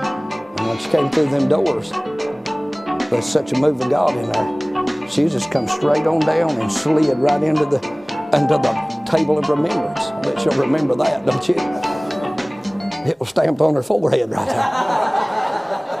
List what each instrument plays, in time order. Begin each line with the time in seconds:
Already playing: tenor saxophone C4
0.02 tine electric piano E3 A3 D4 F#4 A5, clean electric guitar F#4, muted fingered electric bass stroke, closed hi-hat, muted conga, high conga, low conga
0.16 fingered electric bass A1
0.30 clean electric guitar D4, tine electric piano C5, closed hi-hat, low conga
0.43 high conga
0.57 fingered electric bass G1, tine electric piano E3 A3 D4 F#4, clean electric guitar A4, kick, crash, muted conga
0.85 muted fingered electric bass stroke, kick, closed hi-hat, high conga, low conga
0.98 fingered electric bass B1, clean electric guitar F#4
1.12 tine electric piano B4, snare, closed hi-hat
1.26 clean electric guitar D4, muted conga, low conga
1.38 fingered electric bass G2, tine electric piano D5, closed hi-hat, high conga
1.65 fingered electric bass E2, clean electric guitar D4, closed hi-hat
1.69 tine electric piano B4
1.79 high conga, low conga
1.91 clean electric guitar F#4, muted fingered electric bass stroke, closed hi-hat, muted conga
2.05 fingered electric bass G1, tine electric piano E3 A3 D4 A4
2.19 clean electric guitar D4, muted fingered electric bass stroke, closed hi-hat, low conga
2.32 fingered electric bass B1, high conga
2.45 fingered electric bass G1, tine electric piano E3 A3 D4 A4 D5, clean electric guitar A4, kick, closed hi-hat, muted conga
2.72 tine electric piano E5, kick, closed hi-hat, high conga, low conga
2.86 fingered electric bass E2, tine electric piano E3 A3 D4 F#4, clean electric guitar F#4
3.00 snare, closed hi-hat
3.13 tine electric piano E3 A3 D4 E4, clean electric guitar D4, muted fingered electric bass stroke, muted conga, low conga
3.26 fingered electric bass B1, closed hi-hat, high conga
3.40 muted fingered electric bass stroke
3.53 fingered electric bass E2, clean electric guitar D4, closed hi-hat
3.67 fingered electric bass F#1, high conga
3.80 clean electric guitar F#4, closed hi-hat, muted conga
3.95 tine electric piano B4, muted fingered electric bass stroke
4.07 fingered electric bass G1, tine electric piano E3 A3 D4 F#4, clean electric guitar D4, closed hi-hat, low conga
4.21 tine electric piano D5, high conga
4.34 fingered electric bass G1, tine electric piano E3 A3 D4 F#4, clean electric guitar A4, kick, closed hi-hat, muted conga
4.49 tine electric piano B4
4.61 muted fingered electric bass stroke, kick, closed hi-hat, high conga, low conga
4.75 fingered electric bass B1, clean electric guitar F#4
4.87 snare, closed hi-hat
5.00 clean electric guitar D4, muted conga, low conga
5.14 fingered electric bass G2, closed hi-hat, high conga
5.31 tine electric piano D5
5.41 fingered electric bass E2, clean electric guitar D4, closed hi-hat
5.54 tine electric piano F#5, high conga, low conga
5.67 clean electric guitar F#4, muted fingered electric bass stroke, closed hi-hat, muted conga
5.81 fingered electric bass G1, tine electric piano E3 A3 D4 A4
5.94 clean electric guitar D4, closed hi-hat, low conga
6.07 fingered electric bass A1, high conga
6.21 fingered electric bass A#1, tine electric piano E3 A3 D4 G4, clean electric guitar A4, kick, closed hi-hat, muted conga
6.48 snare, closed hi-hat, high conga, low conga
6.61 fingered electric bass G2, tine electric piano E3 A3 D4 G4, clean electric guitar F4, low conga
6.75 tine electric piano E5, snare, closed hi-hat
6.87 tine electric piano A3 D4 E4 F4, clean electric guitar D4, muted fingered electric bass stroke, muted conga, low conga
7.02 fingered electric bass D2, tine electric piano F5, closed hi-hat, high conga, low conga
7.15 muted fingered electric bass stroke, low conga
7.28 fingered electric bass G2, clean electric guitar D4, tine electric piano D5, kick, snare, closed hi-hat
7.42 fingered electric bass A1, high conga, low conga
7.55 clean electric guitar F4, closed hi-hat, muted conga
7.69 muted fingered electric bass stroke, low conga
7.82 fingered electric bass A#1, tine electric piano E3 A3 D4 F4, clean electric guitar D4, closed hi-hat, low conga
7.95 muted fingered electric bass stroke, high conga
8.08 fingered electric bass A#1, tine electric piano E3 A3 D4 E4 F5, clean electric guitar A4, kick, closed hi-hat, muted conga
8.36 tine electric piano G5, muted fingered electric bass stroke, kick, closed hi-hat, high conga, low conga
8.49 fingered electric bass D2, clean electric guitar F4
8.63 snare, closed hi-hat
8.76 clean electric guitar D4, muted conga, low conga
8.89 fingered electric bass A#2, closed hi-hat, high conga
9.16 fingered electric bass G2, clean electric guitar D4, closed hi-hat
9.30 high conga, low conga
9.43 clean electric guitar F4, muted fingered electric bass stroke, closed hi-hat, muted conga
9.56 fingered electric bass A#1, tine electric piano E3 A3 D4 A4
9.69 clean electric guitar D4, tine electric piano F5, muted fingered electric bass stroke, closed hi-hat, low conga
9.83 fingered electric bass D2, high conga
9.96 fingered electric bass A#1, tine electric piano E3 A3 D4 G4 E5, clean electric guitar A4, kick, closed hi-hat, muted conga
10.22 tine electric piano D5, kick, snare, closed hi-hat, high conga, low conga
10.35 fingered electric bass G2, tine electric piano E3 A3 D4 A#4, clean electric guitar F4
10.51 snare, closed hi-hat
10.62 tine electric piano A3 D4 E4 F4, clean electric guitar D4, muted fingered electric bass stroke, muted conga, low conga
10.76 fingered electric bass D2, closed hi-hat, high conga
10.92 muted fingered electric bass stroke
11.04 fingered electric bass G1, clean electric guitar D4, snare, closed hi-hat
11.16 fingered electric bass F#1, high conga, low conga
11.30 clean electric guitar F#4, closed hi-hat, muted conga
11.45 muted fingered electric bass stroke
11.57 fingered electric bass G1, tine electric piano E3 A3 D4 F#4 F#5, clean electric guitar D4, snare, closed hi-hat, low conga
11.71 muted fingered electric bass stroke, high conga
11.83 fingered electric bass G1, tine electric piano E3 A3 D4 F#4 E5, clean electric guitar A4, kick, closed hi-hat, muted conga
12.10 tine electric piano D5, muted fingered electric bass stroke, kick, closed hi-hat, high conga, low conga
12.24 fingered electric bass B1, clean electric guitar F#4
12.38 snare, closed hi-hat
12.51 clean electric guitar D4, muted conga, low conga
12.64 fingered electric bass G2, closed hi-hat, high conga
12.80 tine electric piano F5
12.90 fingered electric bass E2, clean electric guitar D4, tine electric piano F#5, closed hi-hat
13.06 tine electric piano A4, high conga, low conga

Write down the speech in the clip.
And when she came through them doors, there's such a move of God in there. She just come straight on down and slid right into the into the table of remembrance. I bet you'll remember that, don't you? It was stamped on her forehead right there.